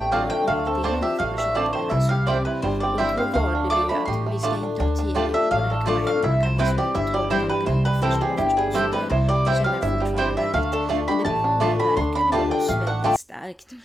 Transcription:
Already playing: upright bass A1, steel-string acoustic guitar A2, five-string banjo A3 C4 D4 G4, mandolin G5
0.11 steel-string acoustic guitar D3 A3 C4 F4, mandolin C4 F4 D5 F5 A5, five-string banjo D4
0.30 five-string banjo A3, mandolin G5
0.47 upright bass D2, steel-string acoustic guitar D3, five-string banjo A3, mandolin F5
0.66 five-string banjo C4, mandolin A4
0.83 steel-string acoustic guitar D3 A3 C4 F4, mandolin C4 F4 C5 D5 A5, five-string banjo D4
1.02 steel-string acoustic guitar C4 F4, five-string banjo G4, mandolin E5
1.19 upright bass A1, steel-string acoustic guitar A2, five-string banjo A3, mandolin F5
1.38 five-string banjo D4, mandolin E5
1.55 steel-string acoustic guitar D3 A3 C4 F4, five-string banjo A3, mandolin C4 F4 D5 A5
1.73 five-string banjo C4, mandolin C5
1.90 upright bass C2, steel-string acoustic guitar C3, five-string banjo E4, mandolin E5
2.09 five-string banjo G4, mandolin F5
2.27 steel-string acoustic guitar E3 G3 C4 E4, mandolin C4 E4 C5 D5 G5, five-string banjo C4
2.45 five-string banjo E4, mandolin B4
2.62 upright bass G1, steel-string acoustic guitar G2, five-string banjo G3, mandolin C5
2.80 five-string banjo C4, mandolin D5
2.98 steel-string acoustic guitar E3 G3 C4 E4, five-string banjo G3, mandolin C4 E4 C5 E5 G5
3.16 steel-string acoustic guitar C4 E4, five-string banjo C4, mandolin F5
3.34 upright bass D2, steel-string acoustic guitar D3, five-string banjo A3, mandolin F5
3.55 five-string banjo D4
3.70 steel-string acoustic guitar D3 A3 D4 F4, mandolin A3 F4 D5 A5 D6, five-string banjo D4
3.89 five-string banjo A3, steel-string acoustic guitar D4 F4, mandolin B5
4.05 upright bass A1, steel-string acoustic guitar A2, five-string banjo G4, mandolin C6
4.26 five-string banjo A3
4.42 steel-string acoustic guitar D3 A3 D4 F4, mandolin A3 F4 D5 A5, five-string banjo D4
4.63 five-string banjo D4
4.80 upright bass D2, steel-string acoustic guitar D3, five-string banjo D4
4.99 five-string banjo D4
5.15 steel-string acoustic guitar D3 A3 D4 F4, mandolin A3 F4 D5 A5, five-string banjo G4
5.33 five-string banjo D4, steel-string acoustic guitar D4 F4, mandolin E5
5.51 upright bass A1, steel-string acoustic guitar A2, five-string banjo A3, mandolin F5
5.70 five-string banjo D4, mandolin A4
5.86 steel-string acoustic guitar D3 A3 D4 F4, mandolin A3 F4 D5 A5, five-string banjo A3
6.07 five-string banjo D4, mandolin F5
6.22 upright bass C2, steel-string acoustic guitar C3, five-string banjo E4, mandolin E5
6.43 mandolin C5
6.58 steel-string acoustic guitar E3 G3 C4 E4, mandolin C4 E4 B4 C5 G5, five-string banjo C4
6.78 five-string banjo G4, mandolin D5
6.95 upright bass G1, steel-string acoustic guitar G2, five-string banjo E4, mandolin E5
7.14 five-string banjo G3, mandolin D5
7.30 steel-string acoustic guitar E3 G3 C4 E4, mandolin C4 E4 C5 G5, five-string banjo G4
7.50 five-string banjo G3, mandolin B4
7.66 upright bass C2, steel-string acoustic guitar C3, five-string banjo E4, mandolin C5
7.85 five-string banjo G3, mandolin B4
8.02 steel-string acoustic guitar E3 G3 C4 E4, mandolin C4 E4 A4 C5 G5, five-string banjo C4
8.21 five-string banjo G4, mandolin G#4
8.38 upright bass G1, steel-string acoustic guitar G2, five-string banjo E4, mandolin G4
8.57 five-string banjo G3, mandolin G#4
8.73 steel-string acoustic guitar E3 G3 C4 E4, mandolin C4 E4 A4 C5 G5, five-string banjo G4
8.93 five-string banjo G3, mandolin B4
9.10 upright bass C2, steel-string acoustic guitar C3, five-string banjo E4, mandolin C5
9.29 five-string banjo G3, mandolin D5
9.45 steel-string acoustic guitar E3 G3 C4 E4, mandolin C4 E4 C5 E5 G5, five-string banjo C4
9.64 five-string banjo G4, mandolin F5
9.82 upright bass G1, steel-string acoustic guitar G2, five-string banjo E4, mandolin E5
10.00 five-string banjo G3, mandolin G4
10.17 steel-string acoustic guitar E3 G3 C4 E4, mandolin C4 E4 C5 G5, five-string banjo G4
10.37 five-string banjo G3, mandolin E5
10.54 upright bass D2, steel-string acoustic guitar D3, five-string banjo A3, mandolin F5
10.73 five-string banjo D4, mandolin A4
10.89 steel-string acoustic guitar D3 A3 D4 F4, mandolin A3 F4 D5 A5, five-string banjo A3
11.08 steel-string acoustic guitar D4 F4, five-string banjo G4, mandolin B5
11.25 upright bass A1, steel-string acoustic guitar A2, five-string banjo A3, mandolin A5
11.44 five-string banjo D4
11.60 steel-string acoustic guitar D3 A3 D4 F4, mandolin A3 F4 D5 A5, five-string banjo A3
11.80 five-string banjo D4, mandolin B5
11.97 upright bass D2, steel-string acoustic guitar D3, five-string banjo D4, mandolin C6
12.15 five-string banjo D4, mandolin B5
12.32 steel-string acoustic guitar D3 A3 D4 F4, mandolin A3 F4 D5 A5, five-string banjo G4
12.51 five-string banjo D4, mandolin G5
12.68 upright bass A1, steel-string acoustic guitar A2, five-string banjo A3, mandolin F5
12.87 five-string banjo D4, mandolin F#5
13.04 steel-string acoustic guitar D3 A3 D4 F4, mandolin A3 F4 D5 G5 A5, five-string banjo A3

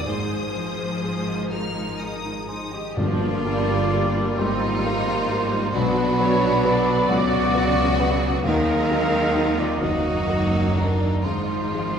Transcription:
Already playing: harp D#3 D#4 F#4 F5 A#5, grand piano D#4 F#4 A#4, violin section D#6
0.07 double bass section G#1, harp G#2, cello section G#2, grand piano G#2, viola section F3 G#4, violin section C5
0.32 grand piano D#3
0.55 harp F3, grand piano D#4
0.81 grand piano F4
1.03 harp G#4, grand piano G#4
1.28 grand piano D#5
1.51 violin section D#4 F6, clarinet D#4, harp F4, grand piano G#4, cor anglais A#4
1.77 grand piano F4
1.99 grand piano D#4, harp D#5, violin section D#6
2.25 grand piano D#3
2.48 violin section D#4 D#6, clarinet D#4, grand piano D#4, harp G#4, cor anglais C5
2.72 grand piano D#3, violin section G4, clarinet G4, cor anglais D#5
2.96 double bass section G1, grand piano G1 G2, timpani G2, cello section G2, viola section F3 A#3, french horn section F3 A#3, violin section D4 F4, clarinet F4, cor anglais D5
3.45 harp G3, viola section G3, grand piano F4 G4 A#4
3.92 viola section G3, grand piano F4 G4 A#4, harp A#4
4.37 grand piano G1 G3, double bass section G#1, cello section G#2, viola section C4, violin section D#4 F4, clarinet D#4, harp G4, cor anglais C5
4.84 viola section A#3, grand piano F4 G4 A#4, harp F5
5.30 viola section A#3, grand piano F4 G4 A#4, harp A#4
5.73 double bass section B1, grand piano B1 B2, cello section B2, harp B2, viola section F#3 B3, french horn section F#3 B3, violin section D4 F#4, clarinet D4, cor anglais B4
6.19 harp F#3, grand piano D4 F#4 B4, viola section C#5
6.64 grand piano D4 F#4 B4, harp B4, viola section D5
7.08 grand piano B1 B2, double bass section C#2, cello section C#3, violin section F#4, harp F#4, clarinet F#4, cor anglais D5
7.53 grand piano F#4 B4 D5, harp D5
7.99 grand piano F#4 B4 D5, harp B4
8.44 double bass section D#2, grand piano D#2 D#3, cello section D#3, harp D#3, french horn section F#3 D#4, viola section G#3 C4, violin section D#4 A#4, clarinet A#4, cor anglais F5
8.90 harp A#3, grand piano D#4 F#4 A#4
9.35 grand piano D#4 F#4 A#4, harp F#4
9.59 violin section F4, clarinet F4, cor anglais D5
9.80 double bass section F#1, grand piano D#2 D#3, cello section F#2, french horn section D#3 F#3, viola section F#3 A#3, violin section D#4 F#4, clarinet F#4, cor anglais D#5, harp F5
10.28 grand piano D#4 F#4 A#4, harp A#5
10.76 grand piano D#3 F#4 A#4, clarinet D4, violin section D4, harp F#4, cor anglais A#4
11.23 double bass section G#1, grand piano G#1 G#2, cello section G#2, harp G#2, viola section F3 G#3, french horn section F3 D#4, violin section D#4 F4, clarinet D#4, cor anglais C5
11.73 harp F3, grand piano D#4 F4 G#4

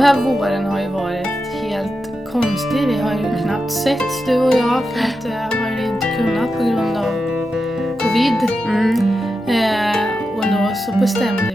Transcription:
Already playing: nylon-string guitar D3 F4, mandolin C#5
0.14 nylon-string guitar A4, mandolin D5
0.43 nylon-string guitar F4
0.71 nylon-string guitar A4
0.98 nylon-string guitar F4
1.24 nylon-string guitar A3, mandolin A4
1.53 nylon-string guitar D4
1.83 nylon-string guitar A3
2.13 nylon-string guitar D4
2.42 nylon-string guitar D3, mandolin D5
2.70 nylon-string guitar D4
2.98 nylon-string guitar A3
3.23 nylon-string guitar F4
3.50 nylon-string guitar A4
3.75 nylon-string guitar F4
4.00 nylon-string guitar A4, mandolin C5
4.26 nylon-string guitar F4
4.52 nylon-string guitar A3, mandolin A#4
4.78 nylon-string guitar D4
5.03 nylon-string guitar A3
5.28 nylon-string guitar D4
5.51 nylon-string guitar C3, mandolin A4
5.77 nylon-string guitar C4
6.02 nylon-string guitar E3, mandolin G4
6.27 nylon-string guitar E4
6.53 nylon-string guitar E3
6.77 nylon-string guitar E4
7.03 nylon-string guitar E3
7.28 nylon-string guitar E4
7.52 nylon-string guitar E3
7.77 nylon-string guitar C4
8.00 nylon-string guitar E3, mandolin A4
8.26 nylon-string guitar C4
8.48 nylon-string guitar A#2, mandolin A#4
8.74 nylon-string guitar A#3
8.98 nylon-string guitar G3
9.22 nylon-string guitar D4
9.47 nylon-string guitar G4
9.71 nylon-string guitar D4
9.94 nylon-string guitar G4, mandolin A4
10.20 nylon-string guitar D4
10.42 nylon-string guitar G3, mandolin G4
10.69 nylon-string guitar A#3
10.92 nylon-string guitar G3
11.15 nylon-string guitar A#3, mandolin A#4
11.38 nylon-string guitar A2, mandolin A4

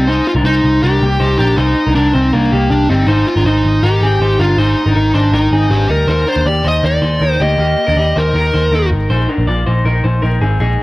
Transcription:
Already playing: picked electric bass C2
0.07 clean electric guitar D#4 C5, lead electric guitar D#4
0.27 lead electric guitar F4
0.35 picked electric bass C2, clean electric guitar D4 A#4
0.43 picked electric bass C2, lead electric guitar D#4, clean electric guitar D#4 C5
0.64 picked electric bass C2
0.82 picked electric bass C2, clean electric guitar D4 A#4, lead electric guitar G4
1.02 picked electric bass C2, clean electric guitar A#3 G4
1.20 picked electric bass C2, clean electric guitar D#4 C5
1.39 picked electric bass A#1, clean electric guitar D4 A#4, lead electric guitar G4
1.57 picked electric bass C2, lead electric guitar D#4, clean electric guitar D#4 C5
1.87 picked electric bass C2, clean electric guitar D4 A#4
1.95 picked electric bass C2, lead electric guitar D4, clean electric guitar D4 A#4
2.13 picked electric bass C2, lead electric guitar C4, clean electric guitar D#4 C5
2.33 picked electric bass C2, lead electric guitar A#3, clean electric guitar D4 A#4
2.52 picked electric bass C2, clean electric guitar A#3 G4
2.71 picked electric bass C2, lead electric guitar D4
2.90 picked electric bass G1, clean electric guitar G3 D#4, lead electric guitar C4
3.07 picked electric bass G#1, lead electric guitar D#4, clean electric guitar D#4 C5
3.27 lead electric guitar F4
3.36 picked electric bass G#1, clean electric guitar D4 A#4
3.45 picked electric bass G#1, lead electric guitar D#4, clean electric guitar D#4 C5
3.64 picked electric bass G#1
3.83 picked electric bass G#1, clean electric guitar D#4 A#4, lead electric guitar G4
4.01 picked electric bass G#1, clean electric guitar C4 G#4
4.20 picked electric bass G#1, clean electric guitar D#4 C5
4.39 picked electric bass G1, clean electric guitar D4 A#4, lead electric guitar F4
4.57 picked electric bass G#1, lead electric guitar D#4, clean electric guitar D#4 C5
4.86 picked electric bass G#1, clean electric guitar D4 A#4
4.95 picked electric bass G#1, clean electric guitar D#4 A#4
5.14 picked electric bass G#1, lead electric guitar D4, clean electric guitar D#4 C5
5.31 picked electric bass G#1, clean electric guitar D#4 A#4, lead electric guitar D#4
5.51 picked electric bass G#1, clean electric guitar C4 G#4
5.70 picked electric bass G#1, lead electric guitar D4 G4
5.89 picked electric bass D2, clean electric guitar G3 D#4, lead electric guitar A#4
6.07 picked electric bass D#2, clean electric guitar D#4 C5, lead electric guitar A#4
6.27 clean electric guitar D4 A#4, lead electric guitar C5
6.36 picked electric bass D#2
6.45 picked electric bass D#2, clean electric guitar G4 D5, lead electric guitar D5
6.64 picked electric bass D#2, clean electric guitar D#4 C5, lead electric guitar D#5
6.83 picked electric bass D#2, clean electric guitar D#4 A#4, lead electric guitar D5
7.02 picked electric bass D#2, clean electric guitar D#4 C5
7.21 picked electric bass D#2, clean electric guitar D#4 A#4
7.31 lead electric guitar C5
7.40 picked electric bass D2, clean electric guitar A#3 G4, lead electric guitar D#5
7.58 picked electric bass D#2, clean electric guitar A#3 G4
7.87 picked electric bass D#2, clean electric guitar D4 A#4
7.96 picked electric bass D#2, clean electric guitar G4 D5
8.16 picked electric bass D#2, clean electric guitar D#4 C5, lead electric guitar A#4
8.34 picked electric bass D#2, clean electric guitar D#4 A#4
8.54 picked electric bass D#2, clean electric guitar D#4 C5
8.71 picked electric bass D#2, clean electric guitar D#4 A#4
8.91 picked electric bass G#1
9.10 picked electric bass A#1, clean electric guitar D#4 C5
9.29 clean electric guitar D4 A#4
9.38 picked electric bass A#1
9.47 picked electric bass A#1, clean electric guitar F4 D5
9.66 picked electric bass A#1, clean electric guitar D#4 C5
9.85 picked electric bass A#1, clean electric guitar D#4 A#4
10.04 picked electric bass A#1, clean electric guitar D#4 C5
10.22 picked electric bass A#1, clean electric guitar D#4 A#4
10.41 picked electric bass G#1, clean electric guitar C4 G#4
10.60 picked electric bass A#1, clean electric guitar D#4 G#4

